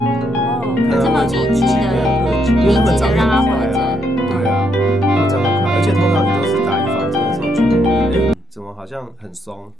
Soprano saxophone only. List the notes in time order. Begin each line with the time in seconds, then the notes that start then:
0.04 C#4
0.34 C#4
0.78 D#4
1.08 D#4
1.37 D#4
1.67 D#4
1.96 D#4
2.25 D#4
2.55 D#4
2.85 D#4
3.14 D#4
3.44 D#4
3.74 D#4
4.17 F4
4.46 F4
4.75 F4
5.05 F4
5.35 F4
5.65 F4
5.94 F4
6.24 F4
6.53 F4
6.83 F4
7.13 F4
7.57 D#4
7.86 D#4
8.16 D#4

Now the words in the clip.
嗯哦，看它会从一级变成二级，因为它们长很快啊。对啊，它们长很快，而且通常你都是打预防针的时候你去摸的，哎，怎么好像很松？